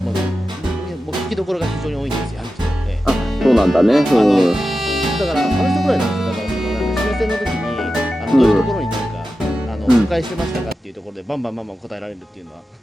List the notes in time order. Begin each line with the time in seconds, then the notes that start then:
Already playing: F#2 F#3 B3 C#4 D4 F#4
0.14 D3 F#3 B3 C#4 D4 F#4, snare, hi-hat pedal
0.48 snare
0.63 E2 E3 G3 B3 F#4, brush sweep, snare
1.13 E3 G3 B3 F#4, snare, hi-hat pedal
1.61 A1 E3 G3 C#4 E4 A4, brush sweep, snare
2.10 E3 G3 C#4 E4 A4, snare, hi-hat pedal
2.43 snare
2.59 E1 E3 G3 C#4 E4 A4, brush sweep, snare
3.07 E3 G3 A3 C#4 E4 A4, snare, hi-hat pedal
3.40 F#3 A3 C#4 D4 F#4
3.56 D2 D3 F#3 A3 C#4 F#4, brush sweep, snare
3.89 C#4 E4
4.04 D3 F#3 A3 C#4 D4 F#4, snare, hi-hat pedal
4.37 E4 G4, snare
4.53 C#2 C#3 E3 A3 C#4 G4, brush sweep, snare
4.86 G3 A3 C#4 E4 G4
5.02 C#3 E3 A3 C#4 G4, snare, hi-hat pedal
5.34 C#4 F#4, snare
5.50 F#2 C#3 E3 A#3 C#4 F#4, brush sweep, snare
5.99 C#3 E3 A#3 C#4 E4 F#4, snare, hi-hat pedal
6.32 A3 D#4, snare
6.48 B1 B2 F#3 A3 D#4 F#4, brush sweep, snare
6.80 F#3 A3 B3 D#4 F#4
6.96 B2 F#3 A3 D#4 F#4 D5, snare, hi-hat pedal
7.13 F#5
7.29 D5, snare
7.45 E2 E3 B3 D4 G#4 F#5, brush sweep, snare
7.63 D5
7.77 G#3 B3 D4 E4 G#4 F#5
7.94 E3 B3 D4 G#4 D5, snare, hi-hat pedal
8.12 F#5
8.26 E3 A3 C#4 E4 A4 A5, snare
8.42 A1 C#3 E3 A3 C#4 A4, brush sweep, snare
8.91 C#3 E3 A3 C#4 A4, snare, hi-hat pedal
9.24 snare
9.40 D2 D3 F#3 A3 C#4 D4 F#4, brush sweep, snare
9.89 D3 F#3 A3 C#4 F#4, snare, hi-hat pedal
10.22 snare
10.38 C#2 D3 F#3 A3 C#4 F#4, snare
10.55 high tom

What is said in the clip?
もうもう聞きどころが非常に多いんですよ、あの人。ええ。あそうなんだね。うん、あのだから、あの人ぐらいなんですよ、だから、そのなんか終戦の時に、あのどういうところになんか、あのうん。疎開してましたかっていうところで、バンバンバンバン答えられるっていうのは、